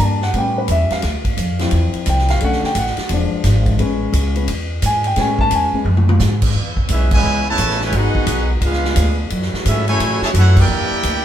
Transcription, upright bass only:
0.00 0.32 G2 medium
0.33 0.67 A2 medium
0.68 0.89 E2 loud
0.91 muted upright bass stroke soft
1.03 1.36 D2 medium
1.37 1.71 F2 medium
1.72 1.93 E2 medium
1.94 muted upright bass stroke soft
2.06 2.40 C2 loud
2.41 2.62 B1 medium
2.63 muted upright bass stroke soft
2.75 2.96 A1 loud
2.97 muted upright bass stroke soft
3.10 3.31 E1 medium
3.32 muted upright bass stroke soft
3.44 3.77 G#1 loud
3.78 4.12 A1 medium
4.12 4.47 C#2 loud
4.48 4.81 E2 medium
4.82 5.16 G#2 loud
5.16 5.50 A2 medium
5.51 5.72 E2 medium
5.73 muted upright bass stroke soft
5.85 6.19 F#2 medium
6.20 6.54 G#2 loud
6.55 6.88 E2 medium
6.90 7.22 B1 medium
7.23 7.57 C#2 medium
7.58 7.92 A1 loud
7.92 8.13 G#1 medium
8.14 muted upright bass stroke soft
8.27 8.60 B1 loud
8.61 8.95 C#2 medium
8.96 9.30 D2 loud
9.30 9.51 F#2 medium
9.53 muted upright bass stroke soft
9.65 9.99 G#2 loud
9.99 10.20 A2 medium
10.22 muted upright bass stroke soft
10.34 10.68 F#2 loud
10.68 10.89 E2 medium
10.91 muted upright bass stroke soft
11.03 11.24 D2 loud

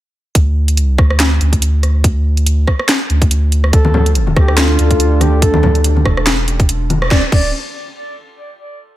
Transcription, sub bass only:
0.35 0.79 D2 loud
0.79 0.97 C#2 loud
0.98 1.39 D2 medium
1.41 2.66 D2 loud
3.10 3.72 D2 loud
3.73 4.35 D2 loud
4.37 4.77 D2 loud
4.79 6.04 D2 loud
6.05 7.10 E1 loud
7.11 7.24 D1 loud
7.32 7.52 D1 loud

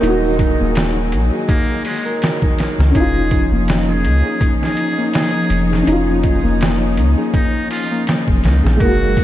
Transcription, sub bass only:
0.02 0.55 D#1 loud
0.60 1.14 D#1 medium
1.13 1.30 A#1 medium
2.79 2.93 C#2 medium
3.51 4.06 F1 medium
4.05 4.23 C#2 medium
5.50 5.83 F1 medium
5.87 6.40 F1 loud
6.44 6.99 F1 medium
6.97 7.15 C#2 medium
8.28 8.45 F1 loud
8.44 8.62 C#2 loud
8.64 8.78 A#1 loud
8.80 9.23 F#1 loud

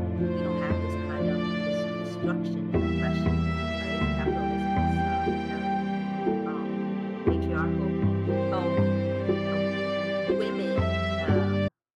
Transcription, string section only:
0.00 2.70 D3 medium
0.00 2.70 F3 medium
0.00 2.70 A3 soft
0.00 2.70 D4 medium
2.73 7.23 E3 medium
2.73 7.23 G3 medium
2.73 4.74 A#3 medium
2.73 11.24 G4 medium
4.76 11.25 C4 medium
7.26 11.24 E3 medium
7.26 11.24 G3 medium
11.30 11.69 D3 medium
11.30 11.69 G3 medium
11.30 11.69 A#3 medium
11.30 11.69 G4 medium

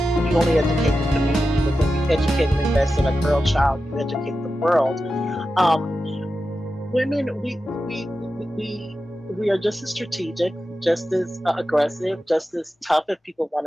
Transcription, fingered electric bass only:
0.00 0.28 A#1 loud
0.31 0.62 A#1 loud
0.65 1.08 A#1 loud
1.11 1.33 A#1 loud
1.35 1.56 G#1 medium
1.58 1.80 C2 medium
1.81 2.15 C#2 loud
2.18 2.49 C#2 medium
2.52 2.95 C#2 loud
2.99 3.42 C#2 loud
3.46 3.67 G#1 medium

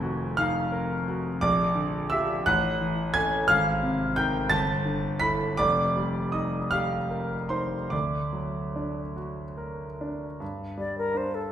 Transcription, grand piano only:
0.00 1.38 F1 medium
0.00 1.38 F2 medium
0.00 0.24 D#3 medium
0.00 0.59 F#4 medium
0.00 0.34 G#5 medium
0.00 0.38 G#6 loud
0.37 0.95 D#4 medium
0.37 1.39 F5 medium
0.37 1.42 F6 loud
0.72 1.28 A#4 medium
1.08 1.43 F#4 medium
1.41 2.44 A#1 medium
1.41 2.07 D5 medium
1.41 2.11 D6 loud
1.75 2.32 D3 medium
2.10 2.43 F4 medium
2.10 2.44 G4 medium
2.10 2.45 E5 medium
2.10 2.46 E6 loud
2.46 3.47 A1 medium
2.46 3.12 F#5 medium
2.46 3.16 F#6 loud
2.81 3.36 E3 medium
3.14 3.46 C#4 medium
3.14 3.47 A4 medium
3.14 3.47 G#5 medium
3.14 3.49 G#6 loud
3.48 4.48 G#1 medium
3.48 4.14 F5 medium
3.48 4.17 F6 loud
3.83 4.38 C3 medium
4.16 4.48 D#4 medium
4.16 4.48 A#4 medium
4.16 4.49 G5 medium
4.16 4.51 G6 loud
4.50 5.54 G1 medium
4.50 5.16 A5 loud
4.50 5.20 A6 loud
4.85 5.43 D3 medium
5.20 5.54 E4 medium
5.20 5.54 A4 medium
5.20 5.55 B5 medium
5.20 5.57 B6 loud
5.57 7.89 F1 medium
5.57 6.31 D5 loud
5.57 6.34 D6 loud
5.97 6.58 G3 medium
6.32 6.96 D#4 medium
6.32 6.70 D#5 medium
6.32 6.72 D#6 medium
6.71 7.36 G4 medium
6.71 7.48 F5 medium
6.71 7.51 F6 loud
7.11 7.76 A#4 medium
7.49 7.92 D#4 medium
7.49 7.89 C5 medium
7.49 7.92 C6 medium
7.90 10.36 D2 medium
7.90 9.14 D5 medium
7.90 9.17 D6 medium
8.33 9.01 F#3 soft
8.76 9.43 D4 medium
9.16 9.84 F#4 medium
9.57 10.25 A#4 medium
10.01 10.41 D4 soft
10.40 11.51 G2 medium
10.78 11.37 G3 soft
11.14 11.51 D4 soft

